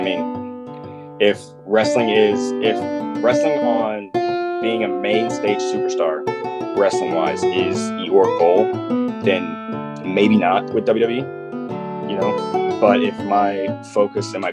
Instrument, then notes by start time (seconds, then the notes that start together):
steel-string acoustic guitar
Already playing: G2
0.03 D4
0.17 B3
0.35 G2
0.67 D3
0.84 G2
1.33 G2
1.81 G2 D4
1.99 F4
2.15 G4
2.31 G2 B3
2.62 D4 F4
2.80 G2 D4
3.00 A3
3.15 D4
3.30 G2 D4
3.62 B3
3.79 D2
4.14 F4
4.28 D2
4.61 C4
4.80 D2
5.11 C4 F4
5.27 D2 D4
5.47 F#4
5.76 D2 C4
6.26 D2 A4
6.44 F#4
6.60 E4
6.75 D2 A4
6.93 F#4
7.07 F#3 E4
7.25 F#2 A4
7.42 F#4
7.55 G2 E4
7.73 A2 A3
8.06 E4
8.22 A2 B4
8.41 A4
8.55 C#4 F#4
8.73 A2 E4
8.90 B3
9.08 A3
9.22 A2 A3
9.72 G2 D3
10.04 D3
10.22 G2 B3
10.53 G4
10.71 G2
11.03 F4
11.20 G2
11.52 B3
11.69 D2 D3 F#3 A3 D4
12.03 A3
12.20 D2 B4
12.38 A4
12.52 F#3 F#4
12.68 G2 E4
12.87 B3
13.04 A3
13.18 G2 D4
13.67 A2 C#4
13.99 C#4
14.17 A2 E4